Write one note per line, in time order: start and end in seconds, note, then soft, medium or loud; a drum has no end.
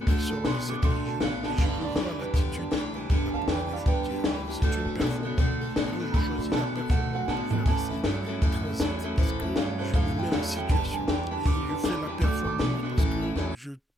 0.07 0.26 D2 medium
0.07 0.31 D3 medium
0.07 0.43 D3 medium
0.07 0.31 A3 medium
0.07 0.43 A3 medium
0.07 0.31 D4 loud
0.07 0.30 F#4 medium
0.07 0.29 A4 medium
0.07 kick loud
0.07 open hi-hat soft
0.30 0.43 A2 medium
0.30 0.45 D4 medium
0.30 0.46 F#4 medium
0.30 0.45 A4 medium
0.42 0.77 B2 loud
0.42 0.66 D3 medium
0.42 0.68 A3 medium
0.42 0.66 B3 loud
0.42 0.69 D4 medium
0.42 0.45 B5 medium
0.42 snare loud
0.42 open hi-hat medium
0.47 0.68 F#4 medium
0.47 0.66 A4 medium
0.47 0.69 C6 loud
0.67 0.82 D3 medium
0.67 1.55 F#3 medium
0.67 1.55 A3 medium
0.67 0.82 B3 medium
0.67 1.56 D4 medium
0.67 0.82 D4 soft
0.67 0.83 F#4 soft
0.67 0.83 A4 medium
0.67 0.84 D6 medium
0.82 1.15 B2 medium
0.82 1.06 D3 medium
0.82 1.18 D3 medium
0.82 1.06 A3 medium
0.82 1.19 A3 medium
0.82 1.07 D4 medium
0.82 1.06 F#4 medium
0.82 1.05 A4 medium
0.82 1.06 C6 medium
0.82 kick loud
0.82 open hi-hat medium
1.06 1.20 D4 soft
1.06 1.21 F#4 soft
1.06 1.21 A4 medium
1.06 1.21 A5 medium
1.20 1.52 A1 medium
1.20 1.42 D3 medium
1.20 1.44 A3 medium
1.20 1.42 B3 loud
1.20 1.45 D4 medium
1.20 1.43 F#4 medium
1.20 1.42 A4 medium
1.20 1.45 F5 medium
1.20 snare loud
1.20 open hi-hat medium
1.43 1.58 D3 medium
1.43 1.58 B3 medium
1.43 1.58 D4 soft
1.43 1.59 F#4 soft
1.43 1.59 A4 medium
1.43 1.59 A5 medium
1.43 snare medium
1.58 1.78 G1 medium
1.58 1.94 G2 medium
1.58 1.94 D3 loud
1.58 1.82 G3 medium
1.58 1.87 G3 medium
1.58 1.87 B3 medium
1.58 1.82 D4 medium
1.58 1.87 D4 medium
1.58 1.81 G4 medium
1.58 1.80 B4 medium
1.58 1.83 F5 medium
1.58 kick loud
1.58 open hi-hat medium
1.58 crash medium
1.81 1.94 D2 medium
1.81 1.96 D4 soft
1.81 1.97 G4 soft
1.81 1.97 B4 medium
1.81 1.97 D5 medium
1.95 2.28 E2 medium
1.95 2.18 G2 medium
1.95 2.18 E3 loud
1.95 2.20 G3 medium
1.95 2.20 D4 medium
1.95 2.20 G4 medium
1.95 2.18 B4 medium
1.95 2.20 D5 medium
1.95 snare loud
1.95 open hi-hat medium
2.19 2.34 G2 medium
2.19 2.34 E3 medium
2.19 2.33 D4 soft
2.19 2.34 G4 soft
2.19 2.35 B4 medium
2.19 2.57 B4 medium
2.34 2.66 E2 loud
2.34 2.70 G2 medium
2.34 2.71 D3 loud
2.34 2.58 G3 medium
2.34 2.57 D4 medium
2.34 2.56 G4 medium
2.34 2.55 B4 medium
2.34 kick loud
2.34 open hi-hat medium
2.56 2.71 G3 medium
2.56 2.71 B3 soft
2.56 2.71 D4 medium
2.56 2.71 D4 soft
2.56 2.72 G4 medium
2.56 2.72 B4 medium
2.71 3.04 D2 medium
2.71 2.94 G2 medium
2.71 2.94 E3 medium
2.71 2.95 G3 medium
2.71 2.96 D4 medium
2.71 2.95 G4 medium
2.71 2.94 B4 medium
2.71 snare loud
2.71 open hi-hat medium
2.95 3.09 G2 medium
2.95 3.09 E3 medium
2.95 3.09 D4 medium
2.95 3.10 G4 medium
2.95 3.10 B4 medium
3.10 3.29 G1 medium
3.10 3.46 G2 medium
3.10 3.46 D3 loud
3.10 3.33 G3 medium
3.10 4.08 G3 medium
3.10 4.08 B3 medium
3.10 3.34 D4 medium
3.10 4.09 D4 medium
3.10 3.34 G4 medium
3.10 3.32 B4 medium
3.10 kick loud
3.10 open hi-hat soft
3.30 3.46 D2 medium
3.30 3.32 G#5 medium
3.34 3.47 D4 medium
3.34 3.48 G4 medium
3.34 3.49 B4 medium
3.34 3.48 F5 medium
3.34 3.49 A5 loud
3.47 3.80 E2 medium
3.47 3.70 G2 medium
3.47 3.70 E3 medium
3.47 3.71 G3 medium
3.47 3.72 D4 medium
3.47 3.71 G4 medium
3.47 3.70 B4 medium
3.47 3.69 B4 medium
3.47 3.72 G5 loud
3.47 snare loud
3.47 open hi-hat medium
3.70 3.86 G2 medium
3.70 3.86 E3 medium
3.70 3.86 D4 soft
3.70 3.86 G4 soft
3.70 3.86 B4 medium
3.70 3.86 D5 medium
3.70 3.87 F5 medium
3.86 4.18 E2 medium
3.86 4.22 G2 medium
3.86 4.22 D3 loud
3.86 4.10 G3 medium
3.86 4.10 D4 medium
3.86 4.09 G4 medium
3.86 4.97 B4 medium
3.86 4.08 B4 medium
3.86 4.61 G5 loud
3.86 kick loud
3.86 open hi-hat medium
4.09 4.23 G3 soft
4.09 4.23 B3 soft
4.09 4.23 D4 medium
4.09 4.24 D4 soft
4.09 4.25 G4 medium
4.09 4.24 B4 medium
4.24 4.56 D2 medium
4.24 4.46 G2 medium
4.24 4.46 E3 loud
4.24 4.48 G3 medium
4.24 4.48 D4 medium
4.24 4.47 G4 medium
4.24 4.46 B4 medium
4.24 snare loud
4.24 open hi-hat medium
4.47 4.61 G2 medium
4.47 4.62 E3 medium
4.47 4.62 D4 soft
4.47 4.63 G4 medium
4.47 4.62 B4 medium
4.62 4.82 D2 medium
4.62 4.86 D3 medium
4.62 4.98 D3 medium
4.62 5.21 F#3 medium
4.62 4.86 A3 loud
4.62 5.21 A3 medium
4.62 4.98 A3 loud
4.62 4.86 D4 loud
4.62 5.21 D4 medium
4.62 4.86 F#4 medium
4.62 4.84 A4 loud
4.62 kick loud
4.62 open hi-hat medium
4.85 4.98 A2 medium
4.85 5.00 D4 soft
4.85 5.01 F#4 medium
4.85 5.00 A4 medium
5.00 5.32 B2 medium
5.00 5.22 D3 medium
5.00 5.23 A3 medium
5.00 5.22 B3 medium
5.00 5.24 D4 medium
5.00 5.23 F#4 medium
5.00 5.22 A4 medium
5.00 snare loud
5.00 open hi-hat medium
5.23 5.38 D3 medium
5.23 5.37 F#3 soft
5.23 5.37 A3 soft
5.23 5.38 B3 medium
5.23 5.38 D4 medium
5.23 5.38 D4 soft
5.23 5.38 F#4 medium
5.23 5.38 A4 medium
5.38 5.70 B2 medium
5.38 5.61 D3 medium
5.38 5.74 D3 medium
5.38 5.62 A3 medium
5.38 5.74 A3 medium
5.38 5.62 D4 medium
5.38 5.61 F#4 medium
5.38 5.60 A4 loud
5.38 kick loud
5.38 open hi-hat medium
5.61 5.77 D4 medium
5.61 5.77 F#4 medium
5.61 5.76 A4 medium
5.76 6.08 A2 medium
5.76 5.97 D3 medium
5.76 6.00 A3 medium
5.76 5.98 B3 loud
5.76 6.00 D4 medium
5.76 6.00 F#4 medium
5.76 5.98 A4 medium
5.76 snare loud
5.76 open hi-hat medium
6.00 6.13 D3 medium
6.00 6.13 B3 medium
6.00 6.14 D4 soft
6.00 6.15 F#4 medium
6.00 6.14 A4 medium
6.12 6.33 D2 medium
6.12 6.37 D3 medium
6.12 6.49 D3 loud
6.12 6.72 F#3 medium
6.12 6.49 A3 loud
6.12 6.38 A3 medium
6.12 6.73 A3 medium
6.12 6.73 D4 medium
6.12 6.38 D4 medium
6.12 6.14 A#5 medium
6.12 kick loud
6.12 open hi-hat medium
6.16 6.38 F#4 medium
6.16 6.36 A4 medium
6.16 6.37 B5 loud
6.38 6.50 A2 medium
6.38 6.52 D4 soft
6.38 6.53 F#4 soft
6.38 6.52 A4 medium
6.38 6.53 B5 medium
6.52 6.84 B2 medium
6.52 6.73 D3 medium
6.52 6.75 A3 medium
6.52 6.73 B3 loud
6.52 6.76 D4 medium
6.52 6.76 F#4 medium
6.52 6.74 A4 medium
6.52 6.89 A5 loud
6.52 snare loud
6.52 open hi-hat medium
6.75 6.89 D3 medium
6.75 6.89 B3 medium
6.75 6.90 D4 soft
6.75 6.91 F#4 soft
6.75 6.90 A4 medium
6.89 7.21 B2 medium
6.89 7.25 D3 medium
6.89 7.13 D3 medium
6.89 7.14 A3 medium
6.89 7.26 A3 loud
6.89 7.14 D4 medium
6.89 7.13 F#4 medium
6.89 7.12 A4 medium
6.89 7.13 F#5 medium
6.89 kick loud
6.89 open hi-hat medium
7.13 7.28 D4 soft
7.13 7.29 F#4 soft
7.13 7.28 A4 medium
7.13 7.29 F#5 loud
7.25 7.60 A2 medium
7.25 7.49 D3 medium
7.25 7.51 A3 medium
7.25 7.49 B3 loud
7.25 7.28 G#5 medium
7.25 snare medium
7.29 7.52 D4 medium
7.29 7.52 F#4 medium
7.29 7.50 A4 medium
7.29 7.65 A5 loud
7.51 7.65 D3 medium
7.51 7.65 B3 medium
7.51 7.67 D4 soft
7.51 7.67 F#4 medium
7.51 7.66 A4 medium
7.51 floor tom medium
7.63 7.85 A1 loud
7.63 7.89 A2 medium
7.63 7.94 E3 medium
7.63 7.89 E3 medium
7.63 7.90 A3 medium
7.63 7.66 G#5 medium
7.63 kick loud
7.63 open hi-hat medium
7.67 8.02 A2 medium
7.67 8.02 E3 loud
7.67 7.94 A3 medium
7.67 7.94 C#4 medium
7.67 7.90 C#4 medium
7.67 7.89 E4 medium
7.67 7.88 A4 medium
7.67 8.77 A5 loud
7.89 8.02 E2 medium
7.89 8.03 A3 soft
7.89 8.04 C#4 soft
7.89 8.04 E4 medium
7.89 8.04 A4 medium
8.04 8.36 G2 medium
8.04 8.25 A2 medium
8.04 8.25 F#3 medium
8.04 8.27 A3 medium
8.04 8.28 C#4 medium
8.04 8.26 E4 medium
8.04 8.25 A4 medium
8.04 snare loud
8.04 open hi-hat medium
8.26 8.41 A2 medium
8.26 8.41 F#3 medium
8.26 8.41 A3 medium
8.26 8.42 C#4 medium
8.26 8.42 E4 medium
8.26 8.42 A4 medium
8.41 8.74 F#2 loud
8.41 8.65 A2 medium
8.41 8.77 A2 medium
8.41 8.65 E3 medium
8.41 8.77 E3 loud
8.41 8.65 A3 medium
8.41 8.66 C#4 medium
8.41 8.65 E4 loud
8.41 8.64 A4 loud
8.41 kick loud
8.41 open hi-hat medium
8.65 8.79 A3 medium
8.65 8.80 C#4 medium
8.65 8.81 E4 medium
8.65 8.80 A4 medium
8.80 9.12 E2 medium
8.80 9.01 A2 medium
8.80 9.01 F#3 loud
8.80 9.03 A3 medium
8.80 9.04 C#4 medium
8.80 9.03 E4 medium
8.80 9.02 A4 medium
8.80 snare loud
8.80 open hi-hat medium
9.03 9.17 A2 medium
9.03 9.17 F#3 medium
9.03 9.18 A3 medium
9.03 9.18 C#4 medium
9.03 9.18 E4 medium
9.03 9.18 A4 medium
9.17 9.37 A1 medium
9.17 9.41 A2 medium
9.17 9.53 A2 medium
9.17 10.66 E3 medium
9.17 9.53 E3 loud
9.17 9.41 E3 medium
9.17 10.66 A3 medium
9.17 9.42 A3 medium
9.17 10.66 C#4 medium
9.17 9.41 C#4 medium
9.17 9.40 E4 medium
9.17 9.40 A4 medium
9.17 9.55 C5 medium
9.17 kick loud
9.17 open hi-hat medium
9.41 9.53 E2 medium
9.41 9.55 A3 soft
9.41 9.56 C#4 medium
9.41 9.56 E4 medium
9.41 9.56 A4 medium
9.56 9.88 G2 medium
9.56 9.77 A2 medium
9.56 9.77 F#3 loud
9.56 9.79 A3 medium
9.56 9.80 C#4 medium
9.56 9.79 E4 medium
9.56 9.78 A4 medium
9.56 9.79 F5 loud
9.56 snare loud
9.56 open hi-hat medium
9.78 9.92 A2 medium
9.78 9.92 F#3 medium
9.78 9.94 A3 soft
9.78 9.94 C#4 soft
9.78 9.95 E4 medium
9.78 9.94 A4 medium
9.78 9.94 C5 medium
9.93 10.26 F#2 medium
9.93 10.29 A2 medium
9.93 10.17 A2 medium
9.93 10.29 E3 medium
9.93 10.18 E3 medium
9.93 10.18 A3 medium
9.93 10.18 C#4 medium
9.93 10.17 E4 medium
9.93 10.15 A4 medium
9.93 10.17 F5 loud
9.93 kick loud
9.93 open hi-hat soft
10.17 10.30 A3 soft
10.17 10.31 C#4 medium
10.17 10.32 E4 medium
10.17 10.32 A4 medium
10.17 10.32 G5 loud
10.31 10.64 E2 medium
10.31 10.53 A2 medium
10.31 10.53 F#3 medium
10.31 10.55 A3 medium
10.31 10.56 C#4 medium
10.31 10.55 E4 medium
10.31 10.54 A4 medium
10.31 10.55 F5 medium
10.31 snare loud
10.31 open hi-hat medium
10.55 10.69 A2 medium
10.55 10.69 F#3 medium
10.55 10.69 A3 soft
10.55 10.70 C#4 soft
10.55 10.71 E4 medium
10.55 10.70 A4 medium
10.55 10.71 G5 medium
10.69 10.89 G1 loud
10.69 11.05 G2 medium
10.69 11.05 D3 loud
10.69 11.67 G3 medium
10.69 10.93 G3 medium
10.69 11.67 B3 medium
10.69 11.68 D4 medium
10.69 10.93 D4 medium
10.69 10.93 G4 medium
10.69 10.91 B4 loud
10.69 10.93 A5 loud
10.69 kick loud
10.69 open hi-hat medium
10.92 11.06 D2 medium
10.92 11.07 D4 soft
10.92 11.09 G4 medium
10.92 11.08 B4 medium
10.92 11.08 G#5 medium
11.07 11.40 E2 medium
11.07 11.29 G2 medium
11.07 11.29 E3 loud
11.07 11.31 G3 medium
11.07 11.31 D4 medium
11.07 11.31 G4 medium
11.07 11.30 B4 medium
11.07 11.31 G5 loud
11.07 snare loud
11.07 open hi-hat medium
11.31 11.44 G2 medium
11.31 11.45 E3 medium
11.31 11.45 D4 soft
11.31 11.46 G4 soft
11.31 11.46 B4 medium
11.31 11.46 A5 loud
11.45 11.78 E2 medium
11.45 11.81 G2 medium
11.45 11.81 D3 loud
11.45 11.69 G3 medium
11.45 11.69 D4 medium
11.45 11.70 G4 medium
11.45 11.68 B4 medium
11.45 11.69 D6 loud
11.45 kick loud
11.45 open hi-hat medium
11.69 11.82 G3 medium
11.69 11.82 B3 soft
11.69 11.83 D4 medium
11.69 11.84 D4 soft
11.69 11.84 G4 soft
11.69 11.84 B4 medium
11.69 11.84 A5 medium
11.83 12.16 E2 loud
11.83 12.05 G2 medium
11.83 12.05 E3 medium
11.83 12.07 G3 medium
11.83 12.08 D4 medium
11.83 12.07 G4 medium
11.83 12.05 B4 medium
11.83 12.07 D6 medium
11.83 snare loud
11.83 open hi-hat medium
12.06 12.21 G2 medium
12.06 12.21 E3 medium
12.06 12.21 D4 medium
12.06 12.22 G4 soft
12.06 12.22 B4 medium
12.21 12.41 D2 medium
12.21 12.45 D3 medium
12.21 12.57 D3 medium
12.21 12.94 F#3 medium
12.21 12.45 A3 medium
12.21 12.95 A3 medium
12.21 12.58 A3 loud
12.21 12.45 D4 medium
12.21 12.95 D4 medium
12.21 12.45 F#4 medium
12.21 12.43 A4 medium
12.21 12.45 D6 medium
12.21 kick loud
12.21 open hi-hat medium
12.43 12.57 A2 medium
12.43 12.59 F#4 medium
12.43 12.60 A4 medium
12.43 12.45 C#6 medium
12.47 12.59 D4 soft
12.47 12.83 D6 loud
12.58 12.92 B2 medium
12.58 12.81 D3 medium
12.58 12.83 A3 medium
12.58 12.81 B3 medium
12.58 12.83 D4 medium
12.58 12.83 F#4 medium
12.58 12.81 A4 medium
12.58 snare loud
12.58 open hi-hat medium
12.83 12.97 D3 medium
12.83 12.97 B3 medium
12.83 12.98 D4 soft
12.83 12.99 F#4 medium
12.83 12.98 A4 medium
12.97 13.30 A1 loud
12.97 13.21 A2 medium
12.97 13.33 A2 medium
12.97 13.33 E3 loud
12.97 13.55 E3 medium
12.97 13.22 E3 medium
12.97 13.55 A3 medium
12.97 13.22 A3 medium
12.97 13.55 C#4 medium
12.97 13.22 C#4 medium
12.97 13.21 E4 loud
12.97 13.20 A4 medium
12.97 kick loud
12.97 open hi-hat medium
13.21 13.34 A3 medium
13.21 13.36 C#4 medium
13.21 13.37 E4 medium
13.21 13.36 A4 medium
13.35 13.55 E2 loud
13.35 13.55 A2 medium
13.35 13.55 F#3 loud
13.35 13.55 A3 medium
13.35 13.55 C#4 medium
13.35 13.55 E4 medium
13.35 13.55 A4 medium
13.35 snare medium